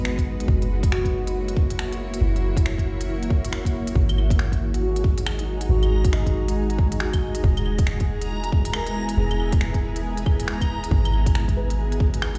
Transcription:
Already playing: G#1 G#3 B3 D#4 F#4 B4
0.05 finger snap
0.18 kick, closed hi-hat
0.40 closed hi-hat
0.48 F#1 A#3 E4 C#5, kick
0.62 closed hi-hat
0.83 kick, closed hi-hat
0.91 F#4, finger snap
1.05 kick, closed hi-hat
1.27 closed hi-hat
1.48 closed hi-hat
1.57 kick
1.70 closed hi-hat
1.79 finger snap
1.93 closed hi-hat
2.14 closed hi-hat
2.21 F#1 E4
2.36 closed hi-hat
2.57 kick, closed hi-hat
2.66 finger snap
2.78 kick, closed hi-hat
3.01 closed hi-hat
3.23 closed hi-hat
3.30 kick
3.45 closed hi-hat
3.53 finger snap
3.65 kick, closed hi-hat
3.87 closed hi-hat
3.95 G#1 G#3 D#4 G#4 A#5, kick
4.09 closed hi-hat, claves
4.18 claves
4.30 kick, closed hi-hat
4.39 finger snap
4.52 kick, closed hi-hat
4.74 closed hi-hat
4.82 F#4
4.96 closed hi-hat
5.04 kick
5.18 closed hi-hat
5.26 finger snap, claves
5.39 closed hi-hat
5.61 closed hi-hat
5.69 G#1 F#4
5.83 closed hi-hat, claves
6.04 kick, closed hi-hat
6.13 D#4, finger snap
6.26 kick, closed hi-hat
6.31 F#4
6.48 closed hi-hat
6.70 closed hi-hat
6.79 kick
6.92 closed hi-hat
7.00 F#4, finger snap
7.13 kick, closed hi-hat, claves
7.35 closed hi-hat
7.44 E1 B3 E4, kick
7.57 closed hi-hat, claves
7.66 claves
7.79 kick, closed hi-hat
7.87 finger snap
8.00 kick, closed hi-hat
8.22 closed hi-hat
8.44 closed hi-hat
8.52 kick
8.65 closed hi-hat
8.74 A#4, finger snap, claves
8.87 closed hi-hat
9.09 closed hi-hat
9.17 E1 G#4
9.31 closed hi-hat, claves
9.40 claves
9.52 kick, closed hi-hat
9.61 finger snap
9.74 kick, closed hi-hat
9.96 closed hi-hat
10.17 closed hi-hat
10.26 kick, claves
10.40 closed hi-hat
10.48 finger snap
10.61 kick, closed hi-hat, claves
10.84 closed hi-hat
10.91 G#1 D#4 F#4, kick
11.05 closed hi-hat, claves
11.13 claves
11.26 kick, closed hi-hat
11.35 finger snap
11.48 kick, closed hi-hat
11.57 B4
11.70 closed hi-hat
11.92 closed hi-hat
12.00 kick
12.14 closed hi-hat
12.22 finger snap, claves
12.35 closed hi-hat

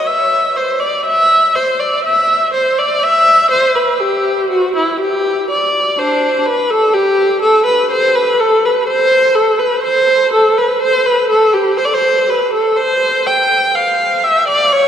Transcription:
0.07 E5
0.56 C5
0.80 D5
1.06 E5
1.56 C5
1.79 D5
2.05 E5
2.54 C5
2.78 D5
3.03 E5
3.51 C5
3.75 B4
4.00 G4
4.50 F#4
4.76 E4
5.00 G4
5.50 D5
5.98 D4 C5
6.46 B4
6.70 A4
6.94 G4
7.42 A4
7.66 B4
7.91 C5
8.15 B4
8.40 A4
8.65 B4
8.88 C5
9.35 A4
9.59 B4
9.84 C5
10.33 A4
10.58 B4
10.81 C5
11.06 B4
11.30 A4
11.54 G4
11.77 C5
11.85 D5
11.94 C5
12.29 B4
12.53 A4
12.77 C5
13.26 G5
13.75 F5
14.24 E5
14.48 D5
14.72 C#5

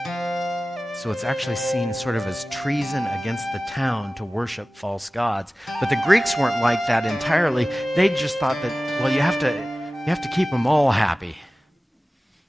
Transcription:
0.05 F3 F5
0.76 D5
1.11 C5
1.42 C3 C5
2.14 D5
2.49 F5
2.81 G3 G5
5.67 G3 G5
5.75 A#5
5.82 G5
6.05 F5
7.09 D3 D5
7.38 D5
7.46 C5
8.50 D3 D5
8.69 A#3
8.88 D4
9.05 F4
9.22 A#4
9.58 F5
9.92 G5

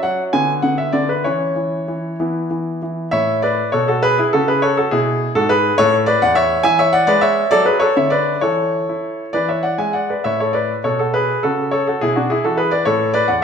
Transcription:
Already playing: C#4 F#4
0.03 F#3 F#5
0.33 D3 B3 F#4 G#5
0.62 D3 F#5
0.78 E5
0.93 D3 D5
1.09 B4
1.24 E3 C#4 E4 C#5
1.56 E3
1.88 E3
2.20 E3 B3 E4
2.51 E3
2.82 E3
3.11 A2 C#5 E5
3.42 B4 D5
3.72 B2 A4 C#5
3.88 F#4 A4
4.03 G#4 B4
4.18 E4 G#4
4.33 C#3 F#4 A4
4.48 G#4 B4
4.62 A4 C#5
4.77 F#4 A4
4.91 B2 E4 G#4
5.35 G#2 F#4 A4
5.49 G#4 B4
5.78 A2 A4 C#5
6.06 B4 D5
6.22 E2 D5 F#5
6.35 C#5 E5
6.63 E3 E5 G#5
6.79 C#5 E5
6.93 D5 F#5
7.07 G#3 B4 D5
7.21 C#5 E5
7.51 F#3 A4 D5
7.66 G#4 B4
7.80 A4 C#5
7.97 D3 C#5 E5
8.10 B4 D5
8.41 E3 A4 C#5
8.89 E4
9.33 E3 B4 D5
9.49 C#5 E5
9.63 D5 F#5
9.78 G#3 E5 G#5
9.93 D5 F#5
10.09 B4 D5
10.24 A2 C#5 E5
10.40 A4 C#5
10.53 B4 D5
10.84 B2 A4 C#5
10.99 F#4 A4
11.14 G#4 B4
11.43 C#3 F#4 A4
11.71 A4 C#5
11.87 F#4 A4
12.01 B2 E4 G#4
12.16 D4 F#4
12.30 E4 G#4
12.44 E3 F#4 A4
12.57 G#4 B4
12.71 B4 D5
12.85 A2 A4 C#5
13.14 B4 D5
13.28 E2 D5 F#5

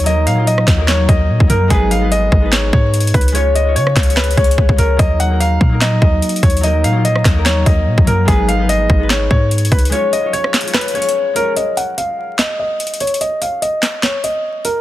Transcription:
Already playing: D#2 C#4
0.04 F#3 A#3 D#4 D#5, closed hi-hat
0.09 A#4
0.26 A#2 F5, closed hi-hat
0.35 F#3 A#3 D#4
0.40 F4
0.47 D#5, closed hi-hat
0.58 cross-stick
0.68 D#2, kick, cross-stick, snare, clap, closed hi-hat
0.76 F#3 A#3 D#4
0.81 A#4
0.88 C#5, snare, clap, closed hi-hat
1.06 D#2 F#3 A#3 D#4 D#5, kick, closed hi-hat
1.11 A#4
1.29 A#2
1.40 D#2, kick
1.47 F#2 F#3 A#3 D#4 A#4, closed hi-hat
1.52 A#4
1.68 G#1 G#3 B3 D#4 G#4, kick, closed hi-hat
1.73 B4
1.91 F5, closed hi-hat
1.99 G#3 B3 D#4
2.04 B4
2.12 D#5, closed hi-hat
2.32 G#1, kick
2.40 G#3 B3 D#4
2.46 B4
2.53 C#5, snare, clap, closed hi-hat
2.73 G#2 C#5, kick
2.94 closed hi-hat
3.00 closed hi-hat
3.07 closed hi-hat
3.14 C#2 B4, kick, closed hi-hat
3.21 closed hi-hat
3.28 closed hi-hat
3.32 G#3 C#4 F4 C#5, closed hi-hat
3.37 C#5
3.55 D#5, closed hi-hat
3.64 G#3 C#4 F4
3.69 C#5
3.76 C#3 C#5, closed hi-hat
3.87 cross-stick
3.96 C#2, kick, snare, clap, closed hi-hat
4.03 G#3 C#4, closed hi-hat
4.08 F4 C#5, closed hi-hat
4.17 B4, snare, clap, closed hi-hat
4.24 closed hi-hat
4.31 closed hi-hat
4.35 C#2 G#3 C#4 F4 C#5, kick, closed hi-hat
4.40 C#5
4.44 closed hi-hat
4.51 closed hi-hat
4.58 C#2, kick
4.69 C#2, kick
4.76 C#2 G#3 C#4 F4 A#4, closed hi-hat
4.81 C#5
4.97 D#2 F#3 A#3 D#4 D#5, kick, closed hi-hat
5.02 A#4
5.20 F#5, closed hi-hat
5.28 F#3 A#3 D#4
5.33 A#4
5.40 F5, closed hi-hat
5.61 A#2, kick
5.69 F#3 A#3 D#4
5.74 A#4
5.81 D#5, snare, clap, closed hi-hat
6.02 D#2 D#5, kick
6.22 closed hi-hat
6.29 closed hi-hat
6.36 closed hi-hat
6.43 D#2 C#5, kick, closed hi-hat
6.50 closed hi-hat
6.57 closed hi-hat
6.61 F#3 A#3 D#4 D#5, closed hi-hat
6.66 A#4
6.84 A#2 F5, closed hi-hat
6.92 F#3 A#3 D#4
6.97 F4
7.05 D#5, closed hi-hat
7.16 cross-stick
7.25 D#2, kick, cross-stick, snare, clap, closed hi-hat
7.33 F#3 A#3 D#4
7.39 A#4
7.46 C#5, snare, clap, closed hi-hat
7.64 D#2 F#3 A#3 D#4 D#5, kick, closed hi-hat
7.69 A#4
7.87 A#2
7.98 D#2, kick
8.05 F#2 F#3 A#3 D#4 A#4, closed hi-hat
8.10 A#4
8.25 G#1 G#3 B3 D#4 G#4, kick, closed hi-hat
8.30 B4
8.48 F5, closed hi-hat
8.57 G#3 B3 D#4
8.62 B4
8.69 D#5, closed hi-hat
8.90 G#1, kick
8.98 G#3 B3 D#4
9.03 B4
9.10 C#5, snare, clap, closed hi-hat
9.31 G#2 C#5, kick
9.51 closed hi-hat
9.58 closed hi-hat
9.65 closed hi-hat
9.72 C#2 B4, kick, closed hi-hat
9.79 closed hi-hat
9.85 closed hi-hat
9.90 G#3 C#4 F4 C#5, closed hi-hat
9.95 C#5
10.13 D#5, closed hi-hat
10.21 G#3 C#4 F4
10.26 C#5
10.33 C#5, closed hi-hat
10.44 cross-stick
10.54 snare, clap, closed hi-hat
10.61 G#3 C#4, closed hi-hat
10.66 F4 C#5, closed hi-hat
10.74 B4, snare, clap, closed hi-hat
10.81 closed hi-hat
10.88 closed hi-hat
10.92 G#3 C#4 F4 C#5, closed hi-hat
10.98 C#5
11.02 closed hi-hat
11.09 closed hi-hat
11.34 G#3 C#4 F4 A#4, closed hi-hat
11.39 C#5
11.57 D#5, closed hi-hat
11.77 F#5, closed hi-hat
11.98 F5, closed hi-hat
12.39 D#5, snare, clap, closed hi-hat
12.59 D#5
12.80 closed hi-hat
12.87 closed hi-hat
12.94 closed hi-hat
13.00 C#5, closed hi-hat
13.07 closed hi-hat
13.14 closed hi-hat
13.21 D#5, closed hi-hat
13.42 F5, closed hi-hat
13.62 D#5, closed hi-hat
13.83 snare, clap, closed hi-hat
14.03 C#5, snare, clap, closed hi-hat
14.24 D#5, closed hi-hat
14.65 A#4, closed hi-hat

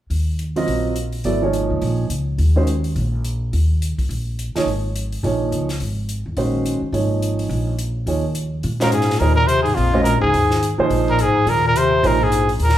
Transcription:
0.10 D#2, open hi-hat
0.39 closed hi-hat
0.56 F#3 C4 F4 A#4 D#5, open hi-hat
0.67 A#1, open hi-hat
0.96 closed hi-hat
1.13 open hi-hat
1.24 G#1 F#3 B3 E4 A4 D5, open hi-hat
1.42 F3 A#3 D#4 G#4 C#5
1.53 closed hi-hat
1.70 C#2
1.82 A#1, open hi-hat
2.10 C#2, closed hi-hat
2.38 D#2, open hi-hat
2.56 D#3 G#3 C#4 F#4 C5
2.67 closed hi-hat
2.84 open hi-hat
2.96 A#1, open hi-hat
3.25 closed hi-hat
3.53 D#2, open hi-hat
3.82 closed hi-hat
3.98 muted upright bass stroke, kick, open hi-hat
4.09 A#1, open hi-hat
4.39 closed hi-hat
4.55 F3 A#3 D#4 G#4 C#5, muted upright bass stroke, snare, open hi-hat
4.66 G#1, open hi-hat
4.96 closed hi-hat
5.12 open hi-hat
5.23 A#1 F3 A#3 D#4 G#4 C#5, open hi-hat
5.52 C#2, closed hi-hat
5.69 snare, open hi-hat
5.80 G#1, open hi-hat
6.09 closed hi-hat
6.26 E2
6.37 A#1 D#3 G#3 C#4 F#4 C5, open hi-hat
6.66 closed hi-hat
6.81 muted upright bass stroke
6.92 G#1 F3 A#3 D#4 G#4 C#5, open hi-hat
7.22 closed hi-hat
7.39 open hi-hat
7.49 A#1, open hi-hat
7.79 closed hi-hat
8.06 D#2 F3 A#3 D#4 G#4 C#5, open hi-hat
8.35 closed hi-hat
8.63 A#2, open hi-hat
8.80 A#2 G#3 C#4 F#4 A#4 C5 F5, snare
8.92 G#2 G#4, closed hi-hat
9.01 snare
9.10 snare
9.18 D#2 A#2 F3 A#3 D#4 G#4 A#4, open hi-hat
9.22 C5
9.36 A#2 A#4
9.46 C3 C5, closed hi-hat
9.63 G#2 G#4, open hi-hat
9.75 A#1 F2 F4, open hi-hat
9.94 G#3 C#4 F#4 C5 D#5
10.04 A#2 A#4, closed hi-hat
10.20 C#2 G#2 G#4
10.33 D#2, open hi-hat
10.51 snare
10.63 closed hi-hat
10.78 F3 A#3 D#4 G#4 C5, muted upright bass stroke
10.90 A#1, open hi-hat
11.08 A#2 A#4
11.19 G#2 G#4, closed hi-hat
11.34 muted upright bass stroke
11.46 D#2 A#2 A#4, open hi-hat
11.65 A#2 A#4
11.76 C3 C5, closed hi-hat
12.03 A#1 A#2 F3 A#3 D#4 G#4 A#4 C5, open hi-hat
12.21 G#2 G#4
12.32 closed hi-hat
12.49 open hi-hat
12.59 D#2 A#2 A#4, open hi-hat
12.69 snare

